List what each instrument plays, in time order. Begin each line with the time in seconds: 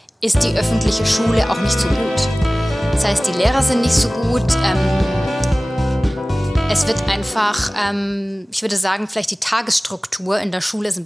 0.34 fingered electric bass A1, tonewheel organ C3 E3 G3 A3 E4, tine electric piano A3 E4 G4 C5, tenor saxophone D4, string section E4 E5, kick, closed hi-hat
0.61 fingered electric bass A1, tenor saxophone C4, open hi-hat
0.75 closed hi-hat
0.86 tine electric piano A3 E4 G4 C5, tenor saxophone A3, kick, snare, closed hi-hat
1.01 fingered electric bass G1
1.11 tine electric piano A3 E4 G4 C5, open hi-hat
1.25 fingered electric bass A1, closed hi-hat
1.38 tenor saxophone B3, kick, closed hi-hat
1.63 fingered electric bass C2, tine electric piano A3 E4 G4 A4, open hi-hat
1.77 snare, closed hi-hat
1.90 tenor saxophone C4, kick, snare, closed hi-hat
2.03 tine electric piano A3 E4 G4 C5
2.16 fingered electric bass G1, open hi-hat
2.30 closed hi-hat
2.41 fingered electric bass A1, tine electric piano A3 E4 G4 A4, tenor saxophone E4, kick, closed hi-hat
2.68 tenor saxophone D4, open hi-hat
2.81 fingered electric bass A1, closed hi-hat
2.93 fingered electric bass C2, tine electric piano A3 E4 G4 C5, kick, snare, closed hi-hat
3.18 tine electric piano A3 E4 G4 C5, tenor saxophone C4, open hi-hat
3.33 closed hi-hat
3.45 tenor saxophone C4, kick, closed hi-hat
3.59 fingered electric bass D2
3.70 tine electric piano A3 E4 G4 A4, open hi-hat
3.84 fingered electric bass E2, snare, closed hi-hat
3.96 fingered electric bass A2, kick, snare, closed hi-hat
4.10 tine electric piano A3 E4 G4 C5
4.22 fingered electric bass A1, open hi-hat
4.36 fingered electric bass B1, closed hi-hat
4.47 fingered electric bass C2, tine electric piano C3 C4 E4 B4, tenor saxophone E4, string section G4 G5, tonewheel organ B4, kick, closed hi-hat
4.75 fingered electric bass C2, tenor saxophone D4, open hi-hat
4.89 closed hi-hat
4.99 tine electric piano C3 C4 E4 B4, kick, snare, closed hi-hat
5.14 fingered electric bass A1
5.25 tine electric piano C3 C4 E4 B4, tenor saxophone D4, open hi-hat
5.40 fingered electric bass B1, closed hi-hat
5.52 tenor saxophone C4, kick, closed hi-hat
5.77 fingered electric bass C2, tine electric piano C3 C4 E4 B4, open hi-hat
5.91 closed hi-hat
6.04 kick, snare, closed hi-hat
6.16 tine electric piano C3 C4 E4 B4
6.28 fingered electric bass G1, tonewheel organ D3 G3 F#4, tine electric piano G3 D4 F#4 B4, string section F#4 F#5, open hi-hat
6.44 closed hi-hat
6.55 fingered electric bass G1, tenor saxophone E4, kick, closed hi-hat
6.82 tenor saxophone D4, open hi-hat
6.95 fingered electric bass A1, closed hi-hat
7.05 fingered electric bass B1, tine electric piano G3 D4 F#4 B4, kick, snare, closed hi-hat
7.21 tenor saxophone C4
7.31 tine electric piano G3 D4 F#4 B4, tenor saxophone B3, open hi-hat
7.47 closed hi-hat
7.59 fingered electric bass G2, kick, closed hi-hat
7.82 fingered electric bass G2, tine electric piano G3 D4 F#4 B4, open hi-hat
7.98 fingered electric bass G1, snare, closed hi-hat
8.10 kick, snare, closed hi-hat
8.22 fingered electric bass G2, tine electric piano G3 D4 F#4 B4
8.36 open hi-hat
8.50 fingered electric bass F#1, closed hi-hat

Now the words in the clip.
ist die öffentliche Schule auch nicht so gut. Das heißt, die Lehrer sind nicht so gut. Ähm, es wird einfach, ähm, ich würde sagen, vielleicht die Tagesstruktur in der Schule ist ein